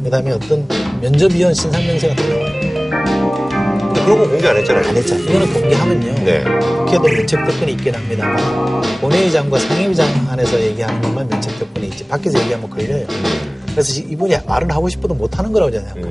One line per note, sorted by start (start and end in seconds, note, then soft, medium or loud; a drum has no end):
0.26 mid tom soft
0.41 hi-hat pedal medium
0.41 mid tom medium
0.70 snare medium
0.85 floor tom medium
1.14 kick medium
1.29 floor tom soft
1.29 hi-hat pedal medium
1.58 floor tom medium
1.73 2.16 C2 medium
1.73 kick medium
1.73 crash medium
2.17 2.60 D2 medium
2.17 2.33 A#4 medium
2.17 kick soft
2.17 snare medium
2.17 hi-hat pedal medium
2.17 ride medium
2.31 2.40 D5 medium
2.41 2.51 D#5 medium
2.47 ride soft
2.54 2.64 C5 medium
2.62 3.05 D#2 medium
2.62 2.77 A#4 medium
2.62 kick soft
2.62 ride medium
2.76 2.85 D#5 medium
2.92 3.48 A#3 medium
2.92 3.48 C4 medium
2.92 3.48 D4 medium
2.92 3.48 D#4 medium
2.92 3.48 G4 medium
3.06 3.49 C2 medium
3.06 kick soft
3.06 snare medium
3.06 hi-hat pedal soft
3.06 ride medium
3.36 ride soft
3.50 3.93 A#1 medium
3.50 4.18 G#3 medium
3.50 4.18 C4 medium
3.50 4.19 D4 soft
3.50 4.19 F4 soft
3.50 4.19 G4 medium
3.50 kick soft
3.50 ride medium
3.79 ride soft
3.94 4.38 D2 medium
3.94 4.10 D5 medium
3.94 kick soft
3.94 snare medium
3.94 hi-hat pedal soft
3.94 ride medium
4.08 4.16 F4 medium
4.17 4.27 G#4 medium
4.24 ride soft
4.30 4.38 C5 medium
4.39 4.82 C2 medium
4.39 4.55 D5 medium
4.39 kick soft
4.39 ride medium
4.53 4.62 C5 medium
4.62 4.72 A#4 medium
4.68 4.82 G#3 medium
4.68 4.82 C4 medium
4.68 4.82 D4 medium
4.68 4.82 F4 medium
4.68 4.83 G4 medium
4.74 4.82 A4 medium
4.83 5.26 F2 medium
4.83 4.98 G#4 medium
4.83 kick soft
4.83 snare medium
4.83 hi-hat pedal soft
4.83 ride medium
4.97 5.11 C4 soft
5.05 5.18 F4 medium
5.18 5.27 G#4 medium
5.27 5.71 D#2 medium
5.27 5.43 G4 medium
5.27 kick soft
5.27 snare soft
5.27 ride medium
5.42 5.51 G#4 medium
5.51 5.61 A#4 medium
5.57 kick medium
5.64 5.71 D5 medium
5.72 6.15 A#2 medium
5.72 5.88 C5 medium
5.72 kick soft
5.72 snare medium
5.72 hi-hat pedal medium
5.72 ride medium
5.85 5.94 F4 medium
6.01 ride soft
6.16 6.59 G2 medium
6.16 kick soft
6.16 ride medium
6.45 7.02 A#3 medium
6.45 7.02 C4 medium
6.45 7.02 D#4 medium
6.45 7.02 F4 medium
6.45 7.02 G4 loud
6.45 7.01 A#4 medium
6.60 7.03 F2 loud
6.60 kick soft
6.60 snare medium
6.60 hi-hat pedal medium
6.60 ride medium
6.90 ride soft
7.05 7.48 D#2 medium
7.05 7.24 A4 medium
7.05 kick soft
7.05 ride medium
7.34 7.48 A3 medium
7.34 7.48 C4 medium
7.34 7.48 D#4 medium
7.34 7.48 G4 soft
7.34 7.48 A4 medium
7.49 7.92 C2 medium
7.49 kick soft
7.49 snare medium
7.49 hi-hat pedal medium
7.49 ride medium
7.78 ride soft
7.93 8.36 G#1 medium
7.93 kick soft
7.93 ride medium
8.22 8.79 A#3 medium
8.22 8.79 C4 medium
8.22 8.79 D#4 medium
8.22 8.79 F#4 medium
8.22 8.79 G#4 medium
8.37 8.80 C2 medium
8.37 kick soft
8.37 snare medium
8.37 hi-hat pedal medium
8.37 ride medium
8.67 ride soft
8.81 9.10 G1 medium
8.81 snare loud
9.11 snare medium
9.26 snare soft
9.26 hi-hat pedal soft
9.55 snare medium
9.70 snare medium
9.99 snare medium
10.15 hi-hat pedal medium
10.15 high tom medium
10.44 snare loud
10.59 snare soft
10.88 mid tom loud
11.03 hi-hat pedal soft
11.03 mid tom medium
11.32 mid tom medium
11.47 snare soft
11.76 kick medium
11.91 hi-hat pedal medium
12.35 snare loud
12.79 kick medium
12.79 hi-hat pedal medium
13.09 snare medium
13.24 snare medium
13.68 kick medium
13.68 hi-hat pedal medium